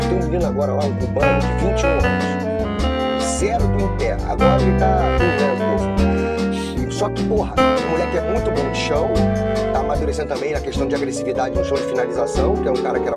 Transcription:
Already playing: upright bass C2, nylon-string guitar C3, tenor saxophone A#3, grand piano E4 A#4 C5 F#5, flute section G4
0.00 nylon-string guitar A#3 E4, cross-stick, closed hi-hat
0.21 closed hi-hat
0.40 upright bass G2, nylon-string guitar G2, flute section A4, kick, closed hi-hat
0.60 flute section G4, closed hi-hat
0.79 nylon-string guitar F#3 A#3 E4, flute section A#4, cross-stick, closed hi-hat
1.00 kick, closed hi-hat
1.16 upright bass B1, nylon-string guitar B2 F#3 A3, grand piano D4 A4, flute section A4, kick, closed hi-hat
1.20 tenor saxophone C#4, nylon-string guitar D4, grand piano B4 F#5
1.40 tenor saxophone B3, cross-stick, closed hi-hat
1.59 nylon-string guitar F#3 A3 D4, tenor saxophone A3, closed hi-hat
1.80 tenor saxophone C#4, closed hi-hat
1.99 upright bass F#2, nylon-string guitar F#2, tenor saxophone B3, kick, closed hi-hat
2.19 nylon-string guitar F#3 A3 D4, cross-stick, closed hi-hat
2.39 closed hi-hat
2.43 tenor saxophone A3
2.57 nylon-string guitar A3 C4 F4, grand piano D4 A4 B4 F#5, kick, closed hi-hat
2.64 tenor saxophone G#3
2.76 upright bass D2, nylon-string guitar D3, grand piano D4 A4 C5, flute section G4, kick, cross-stick, closed hi-hat
2.82 tenor saxophone C4, grand piano F5
2.99 closed hi-hat
3.18 flute section F4, cross-stick, closed hi-hat
3.38 nylon-string guitar F3 B3 D4, flute section A4, kick, closed hi-hat
3.51 flute section C#5
3.55 upright bass G1, nylon-string guitar G2, grand piano D4 G4 B4, flute section B4, kick, closed hi-hat
3.62 grand piano F5
3.79 nylon-string guitar F3 B3 D4, closed hi-hat
3.99 flute section G4, cross-stick, closed hi-hat
4.18 flute section A4, kick, closed hi-hat
4.36 upright bass C2, nylon-string guitar C3 G3 B3 E4, grand piano G4 B4, flute section G4, kick, closed hi-hat
4.40 tenor saxophone C4, grand piano E5
4.58 nylon-string guitar G3 B3 E4, tenor saxophone B3, cross-stick, closed hi-hat
4.78 tenor saxophone A3, closed hi-hat
4.98 tenor saxophone C4, closed hi-hat
5.17 nylon-string guitar G2, upright bass G2, tenor saxophone B3, flute section B4, kick, closed hi-hat
5.37 nylon-string guitar G3 B3 E4, cross-stick, closed hi-hat
5.57 tenor saxophone A3, closed hi-hat
5.77 tenor saxophone G3, kick, closed hi-hat
5.95 upright bass D#2, nylon-string guitar D#3 G3 C#4 F4, grand piano D#4 G4 C#5, flute section G4, kick, cross-stick, closed hi-hat
5.99 tenor saxophone A#3, grand piano F5
6.17 closed hi-hat
6.37 nylon-string guitar G3 C#4 F4, flute section A#4, cross-stick, closed hi-hat
6.57 closed hi-hat
6.76 upright bass A#1, nylon-string guitar A#2, flute section G4, kick, closed hi-hat
6.95 grand piano D#4 G4 C#5 G5, closed hi-hat
7.17 nylon-string guitar G3 C#4 F4, cross-stick, closed hi-hat
7.37 kick, closed hi-hat
7.54 upright bass D2, nylon-string guitar D3 F3, tenor saxophone C4, grand piano D4, flute section A4, kick, closed hi-hat
7.58 nylon-string guitar C4 E4, grand piano E5 C6
7.76 nylon-string guitar F3 E4, tenor saxophone B3, cross-stick, closed hi-hat
7.96 closed hi-hat
8.16 tenor saxophone A3, closed hi-hat
8.36 upright bass A1, nylon-string guitar A2, kick, closed hi-hat
8.55 nylon-string guitar F3 C4 E4, tenor saxophone B3, cross-stick, closed hi-hat
8.75 nylon-string guitar F3 C4 E4, closed hi-hat
8.95 tenor saxophone A3, kick, closed hi-hat
9.12 upright bass G1, nylon-string guitar G3 B3 A4, grand piano G4 A4 B4, flute section G4, kick, cross-stick, closed hi-hat
9.16 nylon-string guitar F4, grand piano G5
9.35 closed hi-hat
9.54 nylon-string guitar B3 A4, flute section F4, cross-stick, closed hi-hat
9.75 kick, closed hi-hat
9.94 upright bass D2, nylon-string guitar D3, flute section E4, kick, closed hi-hat
10.14 closed hi-hat
10.34 nylon-string guitar B3 F4 A4, flute section D4, cross-stick, closed hi-hat
10.55 flute section F4, kick, closed hi-hat
10.74 upright bass A1, grand piano C#3 B3, nylon-string guitar A3 C#4 G#4 B4, kick, closed hi-hat
10.95 cross-stick, closed hi-hat
11.15 grand piano D5, closed hi-hat
11.35 nylon-string guitar C#4 G#4 B4, grand piano C5, kick, closed hi-hat
11.55 upright bass E2, nylon-string guitar E3, grand piano C#5, kick, closed hi-hat
11.75 grand piano B4, cross-stick, closed hi-hat
11.95 nylon-string guitar C#4 G#4 B4, grand piano A4, closed hi-hat
12.15 grand piano G#4, kick, closed hi-hat
12.35 upright bass D2, nylon-string guitar D3 C4 D#4 F#4, grand piano F#3 C4 F#4, kick, cross-stick, closed hi-hat
12.55 grand piano G4, closed hi-hat
12.74 grand piano A4, cross-stick, closed hi-hat
12.95 nylon-string guitar C4 D#4 F#4, grand piano A#4, kick, closed hi-hat

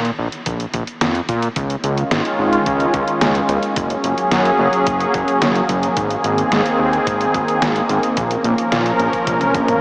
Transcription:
Already playing: analog synth bass A#2
0.05 closed hi-hat
0.19 analog synth bass A#1
0.32 closed hi-hat
0.46 analog synth bass A#1, kick, closed hi-hat
0.60 closed hi-hat
0.74 analog synth bass A#1, kick, closed hi-hat
0.87 closed hi-hat
1.01 analog synth bass F2, snare, closed hi-hat
1.15 closed hi-hat
1.29 analog synth bass A#2, kick, closed hi-hat
1.42 closed hi-hat
1.56 analog synth bass C#2, analog synth pad D#3 G#3 C#4 F4, kick, closed hi-hat
1.70 closed hi-hat
1.84 analog synth bass C#2, closed hi-hat
1.98 closed hi-hat
2.11 analog synth bass G#1, snare, closed hi-hat
2.25 closed hi-hat
2.39 analog synth bass G#1
2.53 closed hi-hat
2.66 analog synth bass C#2, kick, closed hi-hat
2.80 closed hi-hat
2.94 analog synth bass C#2, kick, closed hi-hat
3.08 closed hi-hat
3.21 analog synth bass C#2, snare, closed hi-hat
3.35 closed hi-hat
3.49 analog synth bass C#2, closed hi-hat
3.63 closed hi-hat
3.76 analog synth bass F#1, analog synth pad F#3 A#3 C#4 G#4, kick, closed hi-hat
3.90 closed hi-hat
4.04 analog synth bass F#1, closed hi-hat
4.18 closed hi-hat
4.31 analog synth bass F#2, snare, closed hi-hat
4.45 closed hi-hat
4.59 analog synth bass F#1
4.73 closed hi-hat
4.87 analog synth bass F#1, kick, closed hi-hat
5.00 closed hi-hat
5.14 analog synth bass F#1, kick, closed hi-hat
5.28 closed hi-hat
5.42 analog synth bass F#1, snare, closed hi-hat
5.55 closed hi-hat
5.69 analog synth bass F#1, kick, closed hi-hat
5.83 closed hi-hat
5.97 analog synth bass G#1, analog synth pad D#3 C4 G#4, kick, closed hi-hat
6.10 closed hi-hat
6.24 analog synth bass G#1, closed hi-hat
6.38 closed hi-hat
6.52 analog synth bass G#2, snare, closed hi-hat
6.66 closed hi-hat
6.79 analog synth bass D#2
6.93 closed hi-hat
7.07 analog synth bass G#1, kick, closed hi-hat
7.21 closed hi-hat
7.34 analog synth bass G#1, kick, closed hi-hat
7.48 closed hi-hat
7.62 analog synth bass G#1, snare, closed hi-hat
7.76 closed hi-hat
7.89 analog synth bass G#1, closed hi-hat
8.03 closed hi-hat
8.17 analog synth bass A#1, analog synth pad F3 C#4 A#4, kick, closed hi-hat
8.31 closed hi-hat
8.44 analog synth bass A#1, closed hi-hat
8.58 closed hi-hat
8.72 analog synth bass A#2, snare, closed hi-hat
8.86 closed hi-hat
8.99 analog synth bass A#1, closed hi-hat
9.13 kick, closed hi-hat
9.27 analog synth bass A#1, kick, closed hi-hat, high tom
9.41 closed hi-hat, high tom
9.54 analog synth bass A#1, kick, closed hi-hat
9.68 closed hi-hat, mid tom

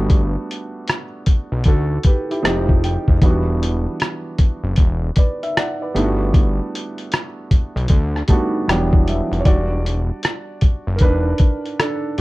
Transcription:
Already playing: analog synth bass G1, felt piano G3 A3 B3 D4 F#4
0.10 kick, closed hi-hat
0.51 closed hi-hat
0.88 cross-stick, closed hi-hat
1.26 kick, closed hi-hat
1.52 analog synth bass B1
1.64 analog synth bass D2, kick, closed hi-hat
1.68 felt piano F#4 A4
2.03 felt piano G4 B4, kick, closed hi-hat
2.31 felt piano E4 G4, closed hi-hat
2.42 analog synth bass F1, felt piano F3 G#3 C4 D#4 G4 D#5, cross-stick, closed hi-hat
2.69 kick
2.84 felt piano G5, closed hi-hat
3.08 analog synth bass F1, kick
3.21 analog synth bass E1, felt piano E3 F#3 B3 D4 F#4, kick, closed hi-hat
3.28 felt piano G3
3.63 closed hi-hat
4.00 cross-stick, closed hi-hat
4.38 kick, closed hi-hat
4.64 analog synth bass F#1
4.76 analog synth bass E1, kick, closed hi-hat
5.16 felt piano B4 D5, kick, closed hi-hat
5.43 felt piano E5, closed hi-hat
5.57 felt piano D5 F#5, cross-stick, closed hi-hat
5.82 felt piano B4 D5
5.94 analog synth bass G1, felt piano G3 A3 B3 D4 E4, closed hi-hat
6.05 felt piano F#4
6.34 kick, closed hi-hat
6.75 closed hi-hat
6.98 closed hi-hat
7.12 cross-stick, closed hi-hat
7.51 kick, closed hi-hat
7.76 analog synth bass B1, closed hi-hat
7.88 analog synth bass D2, kick, closed hi-hat
8.16 cross-stick
8.28 felt piano G3 A3 B3 D4 A5, kick, closed hi-hat
8.32 felt piano F#4
8.68 analog synth bass E1, felt piano E3 F#3 G3 B3 D4 G5, cross-stick, closed hi-hat
8.93 kick
9.08 felt piano E5, closed hi-hat
9.31 analog synth bass F1, closed hi-hat
9.40 felt piano C#5
9.45 analog synth bass E1, felt piano G3 D4 F#4 D5, kick, closed hi-hat
9.86 closed hi-hat
10.23 cross-stick, closed hi-hat
10.61 kick, closed hi-hat
10.87 analog synth bass F#1
10.96 felt piano A#4, closed hi-hat
11.01 analog synth bass E1, felt piano D4 B4, kick
11.38 kick, closed hi-hat
11.66 closed hi-hat
11.80 felt piano D4 A4, cross-stick, closed hi-hat

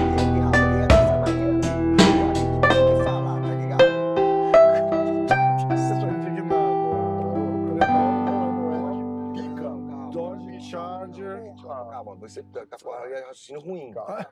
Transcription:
Already playing: upright bass E1, steel-string acoustic guitar E2 E3 B3 G4, five-string banjo B4
0.16 steel-string acoustic guitar B2, closed hi-hat
0.53 steel-string acoustic guitar B3, five-string banjo D5, closed hi-hat
0.90 upright bass E1, five-string banjo E5, kick, closed hi-hat
1.26 steel-string acoustic guitar E4, closed hi-hat
1.62 steel-string acoustic guitar E3, closed hi-hat
1.98 steel-string acoustic guitar G4, snare, closed hi-hat
2.34 steel-string acoustic guitar B2, closed hi-hat
2.63 five-string banjo D5
2.70 steel-string acoustic guitar E4, five-string banjo C5, closed hi-hat
3.06 steel-string acoustic guitar C3
3.44 steel-string acoustic guitar E4
3.79 steel-string acoustic guitar E3, five-string banjo C5
4.17 steel-string acoustic guitar G4
4.53 steel-string acoustic guitar G2, five-string banjo E5
4.92 steel-string acoustic guitar E4
5.29 steel-string acoustic guitar C3, five-string banjo G5
5.70 steel-string acoustic guitar E4
6.09 steel-string acoustic guitar E3
6.50 steel-string acoustic guitar G4
6.92 steel-string acoustic guitar G2
7.35 steel-string acoustic guitar E4
7.79 steel-string acoustic guitar G2, five-string banjo G5
7.84 steel-string acoustic guitar D3
7.89 steel-string acoustic guitar B3
7.94 steel-string acoustic guitar D4
7.99 steel-string acoustic guitar A4

